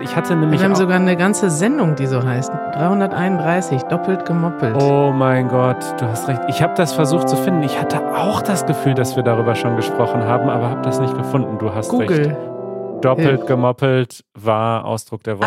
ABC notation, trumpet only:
X:1
M:3/4
L:1/8
Q:1/4=79
K:F
V:1 name="Trumpet"
=B, E D2 C2 | C E D C D2 | E2 D D C E | G4 C z |
D4 E2 | z6 |]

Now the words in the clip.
Ich hatte nämlich wir haben sogar eine ganze Sendung, die so heißt. 331, doppelt gemoppelt. Oh mein Gott, du hast recht. Ich habe das versucht zu finden. Ich hatte auch das Gefühl, dass wir darüber schon gesprochen haben, aber habe das nicht gefunden. Du hast recht. Google. Doppelt hilft. gemoppelt war Ausdruck der Woche.